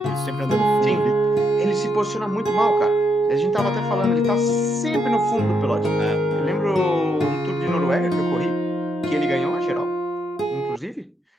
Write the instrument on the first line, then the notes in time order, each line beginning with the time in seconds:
steel-string acoustic guitar
0.04 C#3 F4
0.49 G#3 G#4
0.92 G#3
1.37 F4
2.45 G#4
3.57 C#3 A#3 F4 A#4
4.04 A#3
4.24 A#4
4.49 F4
4.94 G#4
5.37 G#2 D#3 C4
5.84 D#3 A#4
6.31 C4
6.76 F#4
7.20 C#3 F4
7.67 F3
8.11 D#4
9.03 F4
10.39 G#4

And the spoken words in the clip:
Ele sempre anda no fundo Sim. ali. Ele se posiciona muito mal, cara. A gente tava até falando, ele tá sempre no fundo do pelote. É. Eu lembro um tour de Noruega que eu corri, que ele ganhou a geral. inclusive.